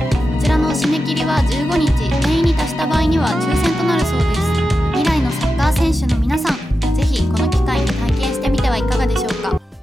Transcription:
Already playing: B2 C3 E3 G3 D4 G4 E5 B5 C6
0.01 C4
0.11 B1 C#3 F#3 A#3 B3 D#4 F#4 D#5 A#5, kick, closed hi-hat
0.15 B3
0.45 C#3 F#3 A#3 B3 C4, kick, closed hi-hat
0.49 muted clean electric guitar stroke
0.55 C#4
0.70 C#4, muted fingered electric bass stroke
0.82 finger snap, snare, closed hi-hat
1.17 B3, closed hi-hat
1.37 kick, closed hi-hat
1.52 closed hi-hat
1.72 D#4, closed hi-hat
1.76 muted fingered electric bass stroke
1.87 B1, muted clean electric guitar stroke, kick, closed hi-hat
2.11 C#4, snare
2.22 finger snap, muted clean electric guitar stroke, snare, closed hi-hat
2.44 kick, snare
2.59 B3, snare, closed hi-hat
2.82 B3
2.92 E2 B2 F#3 G#3 A#3 D#4 E4 F#4 G#5, kick, closed hi-hat
3.27 B2 F#3 G3 A#3 C#4, muted clean electric guitar stroke, closed hi-hat
3.32 G#3 F#4
3.52 C#2 F#4, snare
3.64 finger snap, snare, closed hi-hat
3.99 D#2 E4 G#4, closed hi-hat
4.20 kick, closed hi-hat
4.34 E2 G#4, closed hi-hat
4.55 G#4, closed hi-hat
4.70 D#2, muted clean electric guitar stroke, kick, closed hi-hat
4.94 F#4, snare
5.04 C2 C3 E3 G3 B3 D4 G4 E5 B5 C6, finger snap, muted clean electric guitar stroke, snare, closed hi-hat
5.30 snare
5.41 B1 E4, snare, closed hi-hat
5.63 C4, kick
5.76 C#2 E3 B3 C#4 D#4, kick, closed hi-hat
6.09 muted clean electric guitar stroke, kick, closed hi-hat
6.34 D#4
6.47 finger snap, muted fingered electric bass stroke, snare, closed hi-hat
6.70 G#1
6.82 B3 D#4, closed hi-hat
7.02 kick, closed hi-hat
7.16 E2 G#3 A#3 D#4 F#4, closed hi-hat
7.37 D#4 F#4, closed hi-hat
7.47 F#4
7.52 B1 G4, muted clean electric guitar stroke, kick, closed hi-hat
7.75 C#4, snare
7.87 A1 G3 C4 D4 B4, finger snap, muted clean electric guitar stroke, snare, closed hi-hat
8.09 A4, kick, snare
8.23 C4 C5, snare, closed hi-hat
8.45 F#1 C4
8.58 G#1 F#3 A#3 B3 C#4 G#4 B4, kick, closed hi-hat
8.80 A#4
8.92 A4, muted clean electric guitar stroke, closed hi-hat
9.16 F#4
9.29 G#4, finger snap, muted fingered electric bass stroke, snare, closed hi-hat
9.51 D#2 F#4

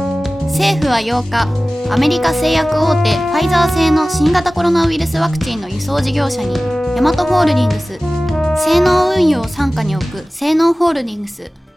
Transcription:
Already playing: F#2 C#4
0.11 closed hi-hat
0.24 kick, closed hi-hat
0.40 D#2, closed hi-hat
0.53 D#3, open hi-hat
0.69 closed hi-hat
0.82 kick, snare, clap, closed hi-hat
0.98 closed hi-hat
1.11 G1, open hi-hat
1.26 closed hi-hat
1.39 G#1 B3, kick, closed hi-hat
1.55 closed hi-hat
1.68 open hi-hat
1.84 G#1, snare, closed hi-hat
1.97 kick, snare, clap, closed hi-hat
2.12 closed hi-hat
2.25 B1, open hi-hat
2.40 closed hi-hat
2.54 D#4, kick, closed hi-hat
2.69 G#1, closed hi-hat
2.82 G#2 F4, open hi-hat
2.98 closed hi-hat
3.11 kick, snare, clap, closed hi-hat
3.28 closed hi-hat
3.40 D2 F#4, open hi-hat
3.55 closed hi-hat
3.68 D#2, kick, closed hi-hat
3.84 closed hi-hat
3.97 open hi-hat
4.12 D#2, closed hi-hat
4.26 kick, snare, clap, closed hi-hat
4.41 closed hi-hat
4.55 F#2, open hi-hat
4.70 closed hi-hat
4.83 kick, closed hi-hat
4.99 D#2, closed hi-hat
5.12 D#3, open hi-hat
5.28 closed hi-hat
5.41 kick, snare, clap, closed hi-hat
5.57 closed hi-hat
5.70 G1, open hi-hat
5.84 closed hi-hat
5.98 G#1 B3, kick, closed hi-hat
6.13 closed hi-hat
6.26 open hi-hat
6.42 G#1, snare, closed hi-hat
6.55 kick, snare, clap, closed hi-hat
6.70 closed hi-hat
6.84 B1, open hi-hat
6.99 closed hi-hat
7.12 D#4, kick, closed hi-hat
7.27 G#1, closed hi-hat
7.41 G#2, open hi-hat
7.57 closed hi-hat
7.70 kick, snare, clap, closed hi-hat
7.87 closed hi-hat
7.99 D2 F4, open hi-hat
8.14 closed hi-hat
8.29 D#2 D#4, kick, closed hi-hat
8.44 closed hi-hat
8.57 open hi-hat
8.73 D#2, snare, closed hi-hat
8.86 kick, snare, clap, closed hi-hat
9.02 closed hi-hat
9.14 F#2, open hi-hat
9.30 closed hi-hat
9.43 kick, closed hi-hat
9.58 D#2, closed hi-hat
9.72 D#3, open hi-hat
9.88 closed hi-hat
10.01 kick, snare, clap, closed hi-hat
10.17 closed hi-hat

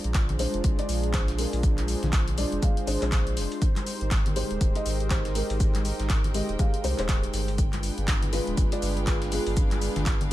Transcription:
Already playing: G#3 C4 D4 F4 G#4 C5 D5 A#5
0.04 A#1, closed hi-hat
0.14 kick, snare, clap, closed hi-hat, shaker
0.29 closed hi-hat, low conga
0.39 G#3 D4 C5, open hi-hat, high conga, shaker
0.54 F1, closed hi-hat
0.64 G#1, kick, closed hi-hat, shaker
0.78 G#3 D4 D5, closed hi-hat
0.89 A#1, open hi-hat, shaker
1.04 closed hi-hat
1.13 G#3 D4 C5, kick, snare, clap, closed hi-hat, shaker
1.28 snare, closed hi-hat
1.38 G#3 D4 A#4, open hi-hat, shaker
1.53 A#1, closed hi-hat
1.63 kick, closed hi-hat, shaker
1.78 clap, closed hi-hat, high conga
1.88 open hi-hat, shaker
2.03 A#1, snare, closed hi-hat, low conga
2.13 kick, snare, clap, closed hi-hat, shaker
2.28 closed hi-hat, low conga
2.37 G#3 D4 D5, open hi-hat, high conga, shaker
2.52 F1, closed hi-hat
2.62 G#3 D4 F5, kick, closed hi-hat, shaker
2.77 closed hi-hat
2.87 G#1 G#3 D4 C5, open hi-hat, shaker
3.01 A#1 G#3 D4 C5, clap, closed hi-hat
3.12 kick, snare, clap, closed hi-hat, shaker
3.27 closed hi-hat
3.37 F1, snare, open hi-hat, shaker
3.52 closed hi-hat
3.62 D#4 G4 A#4, kick, closed hi-hat, shaker
3.76 clap, closed hi-hat, high conga
3.86 open hi-hat, shaker
4.01 G#1, closed hi-hat
4.11 kick, snare, clap, closed hi-hat, shaker
4.26 closed hi-hat, low conga
4.36 G#3 G4 C5, open hi-hat, high conga, shaker
4.51 D#1 G5, closed hi-hat
4.61 D#1, kick, closed hi-hat, shaker
4.75 G#3 G4 D#5, closed hi-hat
4.86 G#1, open hi-hat, shaker
5.00 closed hi-hat
5.10 G#3 G4 C5, kick, snare, clap, closed hi-hat, shaker
5.25 snare, closed hi-hat
5.34 G#3 G4 A#4, open hi-hat, shaker
5.50 G#1, closed hi-hat
5.60 kick, closed hi-hat, shaker
5.75 clap, closed hi-hat, high conga
5.85 open hi-hat, shaker
6.00 G#1, snare, closed hi-hat
6.10 kick, snare, clap, closed hi-hat, shaker
6.24 closed hi-hat, low conga
6.34 G#3 G4 D#5, open hi-hat, high conga, shaker
6.49 D#1, closed hi-hat
6.59 G#3 G4 F5, kick, closed hi-hat, shaker
6.74 closed hi-hat
6.84 C2 G#3 G4 C5, open hi-hat, shaker
6.98 D#1 G#3 G4 C5, clap, closed hi-hat
7.09 kick, snare, clap, closed hi-hat, shaker
7.23 closed hi-hat
7.33 G1, snare, open hi-hat, shaker
7.48 closed hi-hat
7.58 B3 D4 F4 G#4 B4, kick, closed hi-hat, shaker
7.73 clap, closed hi-hat, high conga
7.83 open hi-hat, shaker
7.98 G1, closed hi-hat
8.08 kick, snare, clap, closed hi-hat, shaker
8.23 F5, closed hi-hat, low conga
8.32 G#3 F4 B4, open hi-hat, high conga, shaker
8.47 D1, closed hi-hat
8.57 F1, kick, closed hi-hat, shaker
8.72 G#3 F4 D5, closed hi-hat
8.82 G1, open hi-hat, shaker
8.97 closed hi-hat
9.07 G#3 F4 B4, kick, snare, clap, closed hi-hat, shaker
9.22 snare, closed hi-hat
9.31 G#3 F4 G#4, open hi-hat, shaker
9.47 G1, closed hi-hat
9.57 kick, closed hi-hat, shaker
9.71 clap, closed hi-hat, high conga
9.82 open hi-hat, shaker
9.96 G1, snare, closed hi-hat, low conga
10.06 kick, snare, clap, closed hi-hat, shaker
10.21 closed hi-hat, low conga

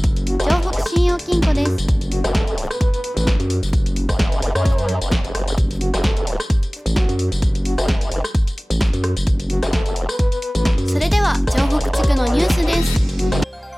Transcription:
Already playing: F#1
0.04 kick, closed hi-hat, tambourine
0.16 closed hi-hat, tambourine
0.27 F#4, open hi-hat
0.40 F#1 F#4, cross-stick, closed hi-hat, tambourine
0.50 kick, snare, closed hi-hat, tambourine
0.63 closed hi-hat, tambourine
0.73 F#1, open hi-hat
0.86 cross-stick, tambourine
0.96 kick, closed hi-hat, tambourine
1.09 closed hi-hat, tambourine
1.19 open hi-hat
1.32 A1, closed hi-hat, tambourine
1.42 kick, snare, closed hi-hat, tambourine
1.55 F#2, closed hi-hat, tambourine
1.65 cross-stick, open hi-hat
1.78 F#1, closed hi-hat, tambourine
1.88 F#1, kick, closed hi-hat, tambourine
2.01 closed hi-hat, tambourine
2.12 F#4, open hi-hat
2.24 F#1 F#4, cross-stick, snare, closed hi-hat, tambourine
2.35 A4, kick, snare, closed hi-hat, tambourine
2.47 A4, closed hi-hat, tambourine
2.58 open hi-hat
2.70 B4, cross-stick, tambourine
2.81 B4, kick, closed hi-hat, tambourine
2.94 B4, closed hi-hat, tambourine
3.04 B4, open hi-hat
3.17 A1 B4, closed hi-hat, tambourine
3.27 kick, snare, closed hi-hat, tambourine
3.40 F#2, closed hi-hat, tambourine
3.50 open hi-hat
3.63 F#1, closed hi-hat, tambourine
3.73 kick, closed hi-hat, tambourine
3.86 closed hi-hat, tambourine
3.96 open hi-hat
4.09 F#1, kick, cross-stick, closed hi-hat, tambourine
4.19 kick, snare, closed hi-hat, tambourine
4.32 closed hi-hat, tambourine
4.42 F#1, open hi-hat
4.55 F#2 C#5, cross-stick, tambourine
4.65 kick, closed hi-hat, tambourine
4.78 closed hi-hat, tambourine
4.89 open hi-hat
5.01 F#1, closed hi-hat, tambourine
5.12 kick, snare, closed hi-hat, tambourine
5.24 F#1, closed hi-hat, tambourine
5.35 F#1, cross-stick, open hi-hat
5.48 closed hi-hat, tambourine
5.58 F#1, kick, closed hi-hat, tambourine
5.71 closed hi-hat, tambourine
5.81 F#4, open hi-hat
5.93 F#1 F#4, cross-stick, snare, closed hi-hat, tambourine
6.04 A4, kick, snare, closed hi-hat, tambourine
6.16 A4, closed hi-hat, tambourine
6.27 open hi-hat
6.40 cross-stick, tambourine
6.50 kick, closed hi-hat, tambourine
6.63 closed hi-hat, tambourine
6.73 open hi-hat
6.86 A1, closed hi-hat, tambourine
6.96 F#4, kick, snare, closed hi-hat, tambourine
7.09 F#2, closed hi-hat, tambourine
7.19 open hi-hat
7.32 F#1, closed hi-hat, tambourine
7.42 kick, closed hi-hat, tambourine
7.55 closed hi-hat, tambourine
7.65 F#4, open hi-hat
7.78 F#1 F#4, cross-stick, closed hi-hat, tambourine
7.88 kick, snare, closed hi-hat, tambourine
8.01 closed hi-hat, tambourine
8.11 F#1, open hi-hat
8.24 cross-stick, tambourine
8.35 kick, closed hi-hat, tambourine
8.47 closed hi-hat, tambourine
8.58 open hi-hat
8.70 A1, closed hi-hat, tambourine
8.81 kick, snare, closed hi-hat, tambourine
8.93 F#2, closed hi-hat, tambourine
9.04 cross-stick, open hi-hat
9.16 F#1, closed hi-hat, tambourine
9.27 F#1, kick, closed hi-hat, tambourine
9.40 closed hi-hat, tambourine
9.50 F#4, open hi-hat
9.63 F#1 F#4, cross-stick, snare, closed hi-hat, tambourine
9.73 A4, kick, snare, closed hi-hat, tambourine
9.86 A4, closed hi-hat, tambourine
9.96 open hi-hat
10.09 B4, cross-stick, tambourine
10.19 B4, kick, closed hi-hat, tambourine
10.32 B4, closed hi-hat, tambourine
10.42 B4, open hi-hat
10.55 A1 B4, closed hi-hat, tambourine
10.65 kick, snare, closed hi-hat, tambourine
10.78 F#2, closed hi-hat, tambourine
10.88 open hi-hat
11.01 F#1, closed hi-hat, tambourine
11.12 kick, closed hi-hat, tambourine
11.24 closed hi-hat, tambourine
11.35 open hi-hat
11.47 F#1, kick, cross-stick, closed hi-hat, tambourine
11.58 kick, snare, closed hi-hat, tambourine
11.70 closed hi-hat, tambourine
11.81 F#1, open hi-hat
11.93 A1 C#5, cross-stick, closed hi-hat, tambourine
12.04 kick, closed hi-hat, tambourine, reverse cymbal
12.16 A1, closed hi-hat, tambourine
12.27 open hi-hat
12.39 snare, closed hi-hat, tambourine
12.50 kick, snare, closed hi-hat, tambourine
12.63 A1, closed hi-hat, tambourine
12.73 E1, cross-stick, open hi-hat
12.86 closed hi-hat, tambourine
12.96 F#1 C#3 F#3 C#4, kick, closed hi-hat, tambourine, crash
13.09 closed hi-hat, tambourine
13.19 F#4, open hi-hat
13.32 F#1 F#4, cross-stick, snare, closed hi-hat, tambourine

